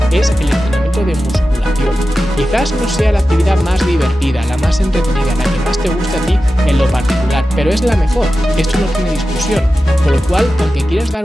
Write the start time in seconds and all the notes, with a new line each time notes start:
Already playing: B1 F#3 B3 D#4 A4 D#5
0.00 F#3 A3 C#4 D#4 D#5
0.11 closed hi-hat
0.22 C#5
0.31 F#3 A3 B3 C#4 D#4 A4 B4, kick, closed hi-hat
0.37 closed hi-hat
0.42 closed hi-hat
0.47 closed hi-hat
0.52 E5, snare, closed hi-hat
0.62 F#3 A3 C#4 G#4
0.73 C#5, closed hi-hat
0.93 F#3 A3 C#4 D#4, closed hi-hat
1.14 open hi-hat
1.19 closed hi-hat
1.25 closed hi-hat
1.29 closed hi-hat
1.34 E1 E3 F#3 G#3 B3 D#4 G#4 B4 D#5, kick, closed hi-hat
1.55 closed hi-hat
1.65 F#3 G#3 B3 D#4 B4
1.76 closed hi-hat
1.86 G#4
1.95 E3 F#3 G#3 B3 D#4 G#4 B4, closed hi-hat
2.02 closed hi-hat
2.07 closed hi-hat
2.12 closed hi-hat
2.17 C#5, snare, closed hi-hat
2.26 F#3 G#3 B3 F#4
2.37 G#4, closed hi-hat
2.57 F#3 G#3 B3 D#4, closed hi-hat
2.78 E3 B3 D#4 G#4 B4, open hi-hat
2.84 closed hi-hat
2.89 closed hi-hat
2.94 E3, closed hi-hat
2.99 C#2 E3 G#3 B3 C#4 D#4 G#4 C#5 D#5, kick, closed hi-hat
3.19 closed hi-hat
3.29 E3 G#3 B3 D#4 A4
3.40 closed hi-hat
3.51 G#4
3.60 E3 G#3 B3 C#4 D#4 G#4 B4, kick, closed hi-hat
3.66 closed hi-hat
3.71 closed hi-hat
3.76 closed hi-hat
3.81 B4, snare, closed hi-hat
3.91 E3 G#3 B3 F#4
4.02 G#4, snare, closed hi-hat
4.21 E3 G#3 B3 D#4, closed hi-hat
4.32 E3 G#3 B3 D#4
4.42 E3 G#3 B3 D#4, open hi-hat
4.48 closed hi-hat
4.53 closed hi-hat
4.58 closed hi-hat
4.62 E1 E3 F#3 G#3 B3 D#4 G#4 B4 D#5, kick, closed hi-hat
4.84 closed hi-hat
4.94 F#3 G#3 B3 D#4 B4
5.04 closed hi-hat
5.15 G#4
5.24 E3 F#3 G#3 B3 D#4 G#4 B4, closed hi-hat
5.30 closed hi-hat
5.35 closed hi-hat
5.40 closed hi-hat
5.45 C#5, snare, closed hi-hat
5.55 F#3 G#3 B3 F#4
5.66 G#4, closed hi-hat
5.86 F#3 G#3 B3 D#4, closed hi-hat
6.07 E3 B3 D#4 G#4 B4, open hi-hat
6.12 closed hi-hat
6.18 closed hi-hat
6.23 F#3, closed hi-hat
6.27 B1 F#3 A3 B3 C#4 D#4 A4 D#5 F#5, kick, closed hi-hat
6.48 closed hi-hat
6.58 F#3 A3 C#4 D#4 D#5
6.69 closed hi-hat
6.79 C#5
6.88 F#3 A3 B3 C#4 D#4 A4 B4, kick, closed hi-hat
6.95 closed hi-hat
7.00 closed hi-hat
7.05 closed hi-hat
7.10 E5, snare, closed hi-hat
7.19 F#3 A3 C#4 G#4
7.30 C#5, closed hi-hat
7.50 F#3 A3 C#4 D#4, closed hi-hat
7.71 open hi-hat
7.77 closed hi-hat
7.82 closed hi-hat
7.87 F#3, closed hi-hat
7.92 E1 E3 G#3 B3 D#4 G#4 B4 G#5, kick, closed hi-hat
8.13 closed hi-hat
8.22 F#3 G#3 B3 D#4 E5
8.33 closed hi-hat
8.44 D#5
8.53 E3 F#3 G#3 B3 D#4 G#4 B4, closed hi-hat
8.59 closed hi-hat
8.64 closed hi-hat
8.69 closed hi-hat
8.74 F#5, snare, closed hi-hat
8.84 F#3 G#3 B3 F#4
8.95 D#5, closed hi-hat
9.14 F#3 G#3 B3 D#4, closed hi-hat
9.36 E3 B3 D#4 G#4 B4, open hi-hat
9.41 closed hi-hat
9.46 closed hi-hat
9.51 E3, closed hi-hat
9.56 C#2 E3 G#3 B3 C#4 D#4 G#4 D#5 E5, kick, closed hi-hat
9.77 closed hi-hat
9.86 E3 G#3 B3 D#4 C#5
9.98 closed hi-hat
10.08 B4
10.17 E3 G#3 B3 C#4 D#4 G#4 B4, kick, closed hi-hat
10.23 closed hi-hat
10.29 closed hi-hat
10.34 closed hi-hat
10.39 A4, snare, closed hi-hat
10.48 E3 G#3 B3 F#4
10.59 G#4, snare, closed hi-hat
10.79 E3 G#3 B3 D#4, closed hi-hat
11.00 open hi-hat
11.05 closed hi-hat
11.11 closed hi-hat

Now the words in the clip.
es el entrenamiento de musculación. Quizás no sea la actividad más divertida, la más entretenida, la que más te guste a ti en lo particular, pero es la mejor. Esto no tiene discusión. Con lo cual, aunque quieras dar